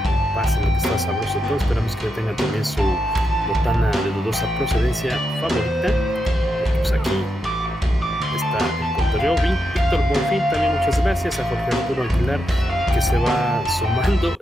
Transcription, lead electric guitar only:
0.06 0.43 A5 loud
0.45 1.96 G5 loud
2.79 4.30 A5 loud
4.34 4.71 G5 loud
4.75 5.11 E5 medium
5.12 5.49 D5 medium
5.52 7.02 C5 loud
7.45 7.63 D6 loud
8.02 8.23 D6 medium
8.23 8.41 C6 loud
8.42 8.60 A5 medium
8.62 8.80 C6 medium
8.82 9.00 A5 loud
9.01 9.19 G5 medium
9.19 9.38 F5 medium
9.38 9.76 G5 medium
9.77 12.06 F5 loud
12.51 12.69 E5 loud
12.70 12.88 F5 medium
12.91 13.08 G5 loud
13.10 13.84 A5 loud
13.85 14.05 G5 medium
14.05 14.35 E5 loud

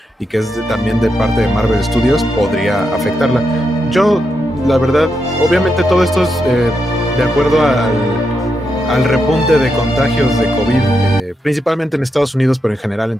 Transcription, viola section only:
0.37 4.53 A#3 soft
0.37 4.53 D4 soft
4.58 8.61 F3 soft
4.58 6.56 C4 soft
6.60 8.64 D4 soft
8.64 9.68 A3 soft
8.64 9.68 C4 soft
9.69 11.20 A#3 medium
9.69 11.20 D4 medium

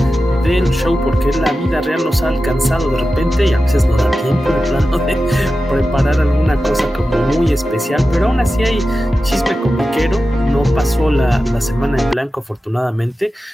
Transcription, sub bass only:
0.00 0.66 A#1 medium
0.65 1.43 F1 loud
2.13 3.33 F1 loud
3.31 4.10 C2 loud
4.46 5.28 F1 medium
5.32 6.00 F1 medium
5.99 6.43 C2 loud
6.46 7.43 D#1 loud
7.98 8.67 A#1 medium
8.65 9.43 F1 loud
9.99 10.62 G#1 medium
10.65 11.33 A#1 medium
11.31 12.10 F1 medium

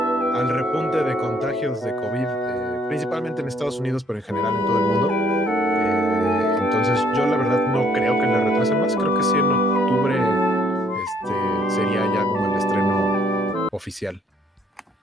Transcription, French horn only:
0.00 0.63 B3 medium
0.62 1.64 C4 medium
1.81 3.92 B3 soft
4.29 5.49 G3 medium
5.47 6.61 A3 medium
6.59 7.75 B3 medium
7.74 8.97 A3 medium
8.95 10.11 G3 medium
10.11 10.95 F#3 medium
11.23 12.30 G3 medium
12.34 13.51 G3 medium
13.53 13.69 E3 medium

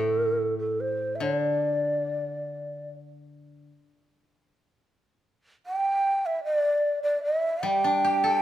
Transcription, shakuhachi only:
0.00 0.58 A4 medium
0.59 0.82 A4 medium
0.80 1.17 C5 medium
1.15 1.24 E5 soft
1.22 1.36 C#5 medium
1.36 2.90 D5 medium
5.66 6.27 G5 medium
6.26 6.44 E5 medium
6.44 7.00 D5 medium
7.03 7.22 D5 medium
7.24 7.65 E5 medium
7.64 8.41 G5 medium

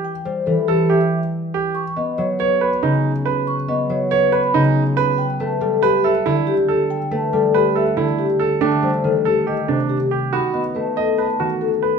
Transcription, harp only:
0.00 0.46 E3 soft
0.00 0.24 G3 soft
0.25 1.77 G3 medium
0.47 1.77 E3 soft
1.96 3.67 B3 medium
2.18 3.89 F#3 medium
2.83 4.53 C#3 medium
3.68 7.58 B3 medium
3.90 5.20 F#3 medium
4.54 5.20 C#3 medium
5.40 7.10 A3 medium
5.61 7.32 G3 medium
6.26 7.95 D3 medium
7.11 8.60 A3 medium
7.33 8.81 G3 medium
7.97 8.63 D3 medium
8.61 10.74 A3 medium
8.83 10.34 G3 medium
9.04 10.34 D#3 soft
9.68 10.34 C3 soft
10.33 11.99 D#4 medium
10.54 11.99 B3 soft
10.76 11.99 A3 soft
11.40 11.99 D#3 soft

